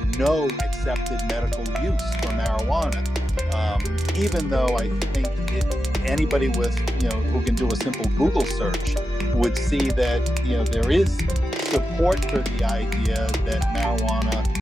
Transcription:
Already playing: D3 A#3 F4
0.03 A#1, kick
0.13 finger snap, closed hi-hat
0.26 closed hi-hat
0.50 finger snap
0.59 F1 C3 G3 F5, kick, closed hi-hat
0.73 closed hi-hat
0.83 kick
0.96 finger snap
1.06 closed hi-hat
1.19 closed hi-hat
1.30 finger snap, snare
1.43 kick
1.45 kick
1.47 kick
1.49 D5, kick
1.53 closed hi-hat
1.66 closed hi-hat
1.75 A#1 E5, finger snap
1.89 kick
1.99 closed hi-hat
2.12 finger snap, closed hi-hat
2.15 finger snap
2.19 finger snap
2.23 finger snap, snare
2.27 finger snap
2.30 finger snap
2.44 C2 E3 D4 D5, kick, closed hi-hat
2.59 finger snap, closed hi-hat
2.69 kick
2.82 closed hi-hat
2.92 finger snap, closed hi-hat
3.06 closed hi-hat
3.16 snare
3.29 kick, closed hi-hat
3.37 E2 C5, finger snap, closed hi-hat
3.52 closed hi-hat
3.75 C2, kick
3.80 G4, finger snap
3.85 E2, closed hi-hat
3.98 closed hi-hat
4.01 closed hi-hat
4.05 snare, closed hi-hat
4.09 closed hi-hat
4.15 closed hi-hat
4.22 finger snap, closed hi-hat
4.24 closed hi-hat
4.27 closed hi-hat
4.29 G1 G3, finger snap, kick, closed hi-hat
4.32 D3 A#3 G4, closed hi-hat
4.36 closed hi-hat
4.40 closed hi-hat
4.45 G3
4.54 A#3 A#4, kick
4.68 G4, finger snap, closed hi-hat
4.78 G3, closed hi-hat
4.91 G3
5.02 snare, closed hi-hat
5.15 finger snap, kick, closed hi-hat
5.24 G4 D5, closed hi-hat
5.38 F3
5.48 C2, finger snap
5.61 D4, kick, closed hi-hat
5.70 G4 C5, closed hi-hat
5.85 closed hi-hat
5.95 G3, finger snap, kick, snare
6.08 G3, closed hi-hat
6.17 A#1 A#3 F4 A#4, kick, closed hi-hat
6.31 G4, finger snap
6.41 G3
6.54 G3, closed hi-hat
6.64 closed hi-hat
6.77 finger snap
6.88 G4, snare, closed hi-hat
7.01 F3, kick, closed hi-hat
7.11 D2, finger snap, closed hi-hat
7.24 D4
7.34 G4
7.47 A#1, kick, closed hi-hat
7.57 G3, finger snap, closed hi-hat
7.70 G3, closed hi-hat
7.81 A#3, snare
7.94 G4, finger snap, closed hi-hat
8.04 F1 C3 G3, kick, closed hi-hat
8.17 G3
8.26 A#4, kick
8.40 finger snap, closed hi-hat
8.42 finger snap
8.44 finger snap
8.46 finger snap
8.48 G4, finger snap, closed hi-hat
8.64 F3
8.74 finger snap, snare, closed hi-hat
8.80 closed hi-hat
8.87 D4, kick, closed hi-hat
8.92 D5, closed hi-hat
8.97 G4, closed hi-hat
9.20 A#1 G3, finger snap
9.33 G3, kick
9.42 A#3 C5, closed hi-hat
9.56 G4, finger snap, closed hi-hat
9.67 G3, kick
9.80 G3, snare
9.85 D5, closed hi-hat
9.90 C2 D3 C4 E4, kick, closed hi-hat
10.03 finger snap
10.05 finger snap
10.07 finger snap
10.09 finger snap
10.11 G4, finger snap
10.26 E3, closed hi-hat
10.37 finger snap, closed hi-hat
10.50 D4
10.60 G4
10.66 closed hi-hat
10.73 kick, closed hi-hat
10.75 kick
10.80 E2 G3, kick
10.83 finger snap, kick, closed hi-hat
10.87 kick
10.91 kick
10.96 G3
11.06 D4, kick, closed hi-hat
11.19 C2 E3, finger snap, kick, closed hi-hat
11.22 kick
11.24 kick
11.27 G3 C5, kick
11.30 kick, closed hi-hat
11.33 kick, closed hi-hat
11.36 kick
11.39 G4, kick
11.53 G4, snare
11.56 snare
11.59 snare
11.62 finger snap, snare
11.66 snare, closed hi-hat
11.68 snare
11.71 snare
11.73 G1 A#3 G4 E5, finger snap, kick, snare, closed hi-hat
11.89 F3
11.99 kick
12.06 kick
12.12 D4, finger snap, kick, closed hi-hat
12.17 finger snap, kick
12.23 G4, finger snap, closed hi-hat
12.29 finger snap
12.36 percussion blips
12.46 G3, snare, closed hi-hat
12.59 G3, finger snap, kick
12.68 G3 F5, closed hi-hat
12.82 G4
12.92 C2 G3, finger snap
13.05 G3, kick, closed hi-hat
13.16 closed hi-hat
13.29 closed hi-hat
13.34 snare
13.39 G4, kick
13.52 F3, closed hi-hat
13.61 A#1 F4 G5, kick, closed hi-hat
13.75 D4, finger snap
13.78 finger snap
13.80 finger snap
13.83 G4 A5, finger snap
13.98 closed hi-hat
14.09 G3, closed hi-hat
14.22 G3, finger snap
14.32 G3, snare, closed hi-hat
14.45 G4, kick, closed hi-hat
14.55 D2 G3, finger snap, closed hi-hat

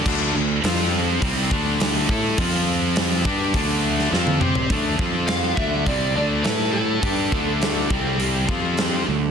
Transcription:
0.05 D2 D3 A3 D4, kick, crash
0.35 D2 D3 A3
0.64 F2 F3 C4 F4, snare, open hi-hat
1.22 C2 C3 G3 C4, kick, open hi-hat
1.51 D2 D3 A3 D4, kick
1.80 snare, open hi-hat
2.09 A2 A3 E4 A4, kick
2.38 F2 F3 C4 F4, kick, open hi-hat
2.96 snare, open hi-hat
3.25 G2 G3 D4 G4, kick
3.54 D2 D3 A3 D4, kick, open hi-hat
3.99 snare
4.12 F2 F3 C4 F4, snare
4.27 high tom
4.41 C3 C4 G4 C5, mid tom
4.55 floor tom
4.70 D2 D3 A3 D4, kick, open hi-hat
4.99 F2 F3 C4 F4, kick
5.28 F5, snare, open hi-hat
5.56 D2 D3 A3 D4 E5, kick
5.86 C2 C3 G3 C4 D5, kick, open hi-hat
6.15 D2 D3 A3 D4 D5
6.43 A2 A3 E4 A4 B4, snare, open hi-hat
6.72 A4
7.03 G2 G3 D4 G4, kick, open hi-hat
7.32 D2 D3 A3 D4, kick
7.61 snare, open hi-hat
7.90 C2 C3 G3 C4, kick
8.20 G4, open hi-hat
8.48 F2 F3 C4 F4, kick
8.77 snare, open hi-hat
9.07 D2 D3 A3

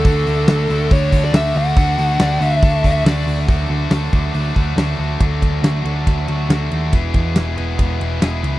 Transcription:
Already playing: A4
0.04 D2 D3 A3 D4 F#4, kick, open hi-hat
0.26 D2 A3 D4 F#4, open hi-hat
0.47 D2 D3 A3 D4 F#4, snare, open hi-hat
0.69 D2 A3 D4 F#4, snare, open hi-hat
0.91 D2 D3 A3 D4 F#4 C#5, kick, open hi-hat
1.12 D2 A3 D4 F#4, kick, open hi-hat
1.25 D5
1.33 D2 D3 A3 D4 F#4 E5, snare, open hi-hat
1.55 D2 F#5, open hi-hat
1.76 D2 D3 A3 D4 F#4, kick, open hi-hat
1.98 D2 A3 D4 F#4, snare, open hi-hat
2.19 D2 D3 A3 D4 F#4 D5, snare, open hi-hat
2.40 D2 A3 D4 F#4 E5, open hi-hat
2.54 E5
2.63 D2 D3 A3 D4 F#4 A5, kick, open hi-hat
2.83 D2 A3 D4 F#4 E5, kick, open hi-hat
3.05 D2 D3 A3 D4 F#4 D5, snare, open hi-hat
3.27 D2, open hi-hat
3.48 D2 D3 F#3 A3 D4 F#4, kick, open hi-hat
3.69 D2 F#3 A3 D4 F#4
3.90 D2 D3 F#3 A3 D4 F#4, snare, open hi-hat
4.12 D2 D3 F#3 A3 D4 F#4, kick
4.33 D2 D3 A3 D4 F#4, open hi-hat
4.56 D2 F#3 A3 D4 F#4, kick
4.76 D2 D3 F#3 A3 D4 F#4, snare, open hi-hat
4.98 D2 A3 D4 F#4
5.20 D2 D3 F#3 A3 D4 F#4, kick, ride
5.42 D2 A3, kick, ride
5.62 D2 F#4, snare, ride
5.84 D2 D3 F#3 A3 D4 F#4, ride
6.07 D2 A3, kick, ride
6.28 D2 F#4, ride
6.49 D2 D3 F#3 A3 D4 F#4, snare, ride
6.71 D#2 F#4, ride
6.92 E1 E2 B2 E3 B3 E4 G#4, kick, ride
7.14 E2 G#3, kick, ride
7.35 E1 E4, snare, ride
7.57 E1 E2 B2 E3 B3 E4 G#4, ride
7.79 E1 G#3, kick, ride
8.00 E1 E4, ride
8.21 E1 E2 B2 E3 G#3 B3 E4 G#4, snare, ride
8.43 C#2 E4, ride

